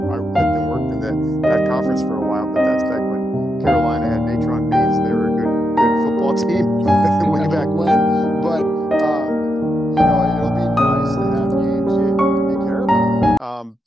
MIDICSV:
0, 0, Header, 1, 2, 480
1, 0, Start_track
1, 0, Tempo, 733496
1, 240, Time_signature, 9, 3, 24, 8
1, 2404, Tempo, 715990
1, 4324, Tempo, 685714
1, 6244, Tempo, 726392
1, 6724, Tempo, 807537
1, 7204, Tempo, 700117
1, 8959, End_track
2, 0, Start_track
2, 0, Title_t, "Grand piano"
2, 0, Program_c, 0, 0
2, 0, Control_c, 0, 64, 127
2, 0, Note_on_c, 0, 36, 41
2, 0, Note_on_c, 0, 55, 35
2, 0, Note_on_c, 0, 60, 35
2, 0, Note_on_c, 0, 63, 40
2, 0, Note_on_c, 0, 75, 63
2, 0, Note_on_c, 0, 79, 64
2, 14, Note_on_c, 0, 43, 34
2, 151, Note_off_c, 0, 55, 0
2, 218, Note_off_c, 0, 36, 0
2, 231, Note_on_c, 0, 77, 65
2, 237, Note_off_c, 0, 79, 0
2, 245, Note_off_c, 0, 43, 0
2, 248, Note_on_c, 0, 39, 42
2, 252, Control_c, 0, 64, 0
2, 253, Note_off_c, 0, 63, 0
2, 255, Note_off_c, 0, 60, 0
2, 257, Note_off_c, 0, 75, 0
2, 353, Control_c, 0, 64, 127
2, 481, Note_on_c, 0, 48, 33
2, 716, Note_on_c, 0, 51, 35
2, 856, Note_off_c, 0, 48, 0
2, 939, Note_on_c, 0, 75, 67
2, 947, Note_off_c, 0, 77, 0
2, 958, Note_on_c, 0, 55, 40
2, 1107, Note_off_c, 0, 51, 0
2, 1213, Note_on_c, 0, 60, 36
2, 1352, Note_off_c, 0, 55, 0
2, 1451, Note_on_c, 0, 63, 44
2, 1592, Note_off_c, 0, 60, 0
2, 1665, Note_off_c, 0, 75, 0
2, 1675, Note_on_c, 0, 75, 68
2, 1693, Note_on_c, 0, 60, 39
2, 1829, Note_off_c, 0, 63, 0
2, 1936, Note_on_c, 0, 55, 36
2, 2076, Note_off_c, 0, 60, 0
2, 2182, Note_on_c, 0, 48, 34
2, 2317, Note_off_c, 0, 55, 0
2, 2371, Note_off_c, 0, 39, 0
2, 2381, Note_on_c, 0, 39, 47
2, 2400, Note_off_c, 0, 75, 0
2, 2400, Note_on_c, 0, 77, 69
2, 2411, Note_off_c, 0, 48, 0
2, 2414, Control_c, 0, 64, 0
2, 2525, Control_c, 0, 64, 127
2, 2648, Note_on_c, 0, 46, 38
2, 2877, Note_on_c, 0, 51, 38
2, 3020, Note_off_c, 0, 46, 0
2, 3106, Note_on_c, 0, 79, 76
2, 3108, Note_off_c, 0, 77, 0
2, 3126, Note_on_c, 0, 55, 41
2, 3256, Note_off_c, 0, 51, 0
2, 3360, Note_on_c, 0, 58, 38
2, 3500, Note_off_c, 0, 55, 0
2, 3596, Note_on_c, 0, 63, 46
2, 3738, Note_off_c, 0, 58, 0
2, 3812, Note_on_c, 0, 82, 77
2, 3827, Note_off_c, 0, 79, 0
2, 3832, Note_on_c, 0, 58, 42
2, 3980, Note_off_c, 0, 63, 0
2, 4078, Note_on_c, 0, 55, 43
2, 4226, Note_off_c, 0, 58, 0
2, 4327, Note_on_c, 0, 46, 37
2, 4477, Note_off_c, 0, 55, 0
2, 4534, Note_off_c, 0, 39, 0
2, 4546, Note_on_c, 0, 43, 47
2, 4561, Note_on_c, 0, 80, 75
2, 4565, Note_off_c, 0, 82, 0
2, 4576, Note_off_c, 0, 46, 0
2, 4586, Control_c, 0, 64, 0
2, 4696, Control_c, 0, 64, 127
2, 4822, Note_on_c, 0, 51, 40
2, 5051, Note_on_c, 0, 55, 40
2, 5189, Note_off_c, 0, 51, 0
2, 5257, Note_on_c, 0, 79, 77
2, 5271, Note_off_c, 0, 80, 0
2, 5278, Note_on_c, 0, 58, 46
2, 5423, Note_off_c, 0, 55, 0
2, 5511, Note_on_c, 0, 63, 40
2, 5661, Note_off_c, 0, 58, 0
2, 5757, Note_on_c, 0, 67, 48
2, 5901, Note_off_c, 0, 63, 0
2, 5985, Note_on_c, 0, 75, 67
2, 5991, Note_off_c, 0, 79, 0
2, 6003, Note_on_c, 0, 63, 41
2, 6146, Note_off_c, 0, 67, 0
2, 6235, Note_off_c, 0, 75, 0
2, 6242, Note_on_c, 0, 58, 44
2, 6382, Note_off_c, 0, 63, 0
2, 6468, Note_on_c, 0, 51, 39
2, 6619, Note_off_c, 0, 58, 0
2, 6683, Note_off_c, 0, 43, 0
2, 6700, Note_on_c, 0, 79, 79
2, 6718, Note_on_c, 0, 34, 57
2, 6720, Note_off_c, 0, 51, 0
2, 6734, Control_c, 0, 64, 0
2, 6858, Control_c, 0, 64, 127
2, 6965, Note_on_c, 0, 46, 42
2, 7179, Note_on_c, 0, 87, 84
2, 7192, Note_off_c, 0, 79, 0
2, 7192, Note_on_c, 0, 49, 43
2, 7354, Note_off_c, 0, 46, 0
2, 7450, Note_on_c, 0, 55, 47
2, 7594, Note_off_c, 0, 49, 0
2, 7689, Note_on_c, 0, 61, 42
2, 7838, Note_off_c, 0, 55, 0
2, 7924, Note_on_c, 0, 55, 52
2, 8073, Note_off_c, 0, 61, 0
2, 8146, Note_on_c, 0, 85, 67
2, 8157, Note_off_c, 0, 87, 0
2, 8159, Note_on_c, 0, 61, 46
2, 8308, Note_off_c, 0, 55, 0
2, 8397, Note_on_c, 0, 55, 46
2, 8544, Note_off_c, 0, 61, 0
2, 8624, Note_on_c, 0, 82, 77
2, 8632, Note_off_c, 0, 85, 0
2, 8643, Note_on_c, 0, 46, 42
2, 8782, Note_off_c, 0, 55, 0
2, 8847, Note_on_c, 0, 35, 54
2, 8852, Note_off_c, 0, 34, 0
2, 8859, Note_on_c, 0, 80, 79
2, 8872, Note_off_c, 0, 82, 0
2, 8881, Note_off_c, 0, 46, 0
2, 8894, Control_c, 0, 64, 0
2, 8959, Note_off_c, 0, 35, 0
2, 8959, Note_off_c, 0, 80, 0
2, 8959, End_track
0, 0, End_of_file